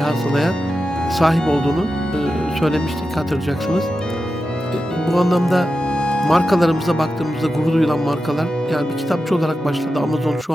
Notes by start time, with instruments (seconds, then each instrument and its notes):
0.00 pipe organ A#2 C#4 F#4, cello A#2, violin A#5
0.48 pipe organ F#2, cello F#2
0.69 violin G#5
0.92 cello E2, pipe organ E2
1.36 pipe organ D#2, cello D#2, violin F#5
1.80 pipe organ C#2, cello C#2, violin F#5
2.25 cello D#2, pipe organ D#2, violin G#5
2.69 pipe organ E2, cello E2, violin A#5
3.14 cello F#2, pipe organ F#2
3.53 pipe organ B3 D#4 G#4, violin C#5
3.57 pipe organ G#2, cello G#2
4.01 pipe organ A#2, cello A#2, violin D#5
4.45 pipe organ B2, cello B2, violin E5
4.90 cello D#3, pipe organ D#3, violin F#5
5.32 pipe organ B3 F4 G#4, violin G#5
5.37 pipe organ C#3, cello C#3
5.83 pipe organ C#2, cello C#2
6.25 pipe organ A#3 E4 F#4
6.30 pipe organ F#2, cello F#2
6.75 cello A#2, pipe organ A#2, violin A#4
7.19 cello B2, pipe organ B3 D#4 F#4
7.23 pipe organ B2, violin B4
7.71 cello A#2, pipe organ A#2
8.18 cello B2, pipe organ B2
8.65 cello C#3, pipe organ C#3
9.12 cello D#3, pipe organ D#3
9.59 cello C#3, pipe organ C#3
10.07 cello B2, pipe organ B2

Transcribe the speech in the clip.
hasılaya sahip olduğunu e, söylemiştik hatırlayacaksınız. E, bu anlamda markalarımıza baktığımızda gurur duyulan markalar yani bir kitapçı olarak başladı Amazon şu